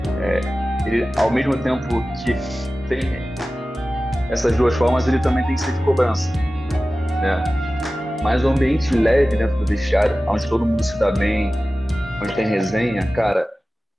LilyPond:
<<
  \new Staff \with { instrumentName = "Soft synth lead" } { \time 6/8 \key ees \lydian \tempo 4. = 54 ees''8 g''8 f''16 ees''16 g''16 ees''16 ees''16 f''16 g''16 f''16~ | f''16 r4 r16 ees''8 g''8 f''16 ees''16 | ges''16 ees''16 f''16 g''16 ges''16 bes''8 r4 r16 | ees''16 f''16 ges''16 ges''16 f''4. r8 |
c''4. d''4 ees''8 | f''4 f''4. r8 | }
  \new Staff \with { instrumentName = "Clean electric guitar" } { \time 6/8 \key ees \lydian c16 bes16 f'16 ees'16 f'16 ees'16 c16 bes16 f'16 ees'16 f'16 ees'16 | c16 bes16 f'16 ees'16 f'16 ees'16 c16 bes16 f'16 ees'16 f'16 ees'16 | ees16 aes16 ges'16 des'16 ges'16 des'16 ees16 aes16 ges'16 des'16 ges'16 des'16 | ees16 aes16 ges'16 des'16 ges'16 des'16 ees16 aes16 ges'16 des'16 ges'16 des'16 |
<c f'>8 ees'8 f'8 ees'8 bes8 ees'8 | <c f'>8 ees'8 f'8 ees'8 bes8 ees'8 | }
  \new Staff \with { instrumentName = "Grand piano" } { \time 6/8 \key ees \lydian <c bes ees' f' ees''>4 r8 <c bes d' ees' f' f''>4 r8 | <c bes ees' f' d''>4 r8 <c bes ees' f' f''>4 r8 | <ees bes ges' aes' des'' f''>4 r8 <ees bes f' ges' aes' des'' f''>4 r8 | <ees bes ges' aes' des'' ges''>4 r8 <ees bes ges' aes' des'' f''>4 r8 |
<c bes d' ees' d'' f''>4 r8 <c bes ees' d'' f''>4 r8 | <c bes ees' d'' f''>4 r8 <c bes ees' d'' f''>4 r8 | }
  \new Staff \with { instrumentName = "Analog synth bass" } { \clef bass \time 6/8 \key ees \lydian c,4. d,4 b,,8 | c,4 bes,,8 bes,,8 bes,,4 | ees,4. f,4 d,8 | ees,4 des,8 des,8 des,4 |
c,4. d,4 b,,8 | c,4 bes,,8 bes,,8 bes,,4 | }
  \new DrumStaff \with { instrumentName = "Drums" } \drummode { \time 6/8 <hh bd>8 hh8 <hh bd>8 <hc hh>8 hh8 <hh bd>8 | <hh bd>8 hh8 <hh bd>8 <hc hh>8 hh8 <hh bd>8 | <hh bd>8 hh8 <hh bd>8 <hc hh>8 hh8 <hh bd>8 | <hh bd>8 hh8 <hh bd>8 <hc hh>8 hh8 <hh bd>8 |
<hh bd>8 hh8 <hh bd>8 <hh ss>8 hh8 <hh bd>8 | <hh bd>8 hh8 <hh bd>8 <hh ss>8 hh8 <hh bd>8 | }
>>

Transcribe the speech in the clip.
É, ele, ao mesmo tempo que tem essas duas formas, ele também tem que ser de cobrança, né? Mas o ambiente leve dentro do vestiário, onde todo mundo se dá bem, onde tem resenha, cara,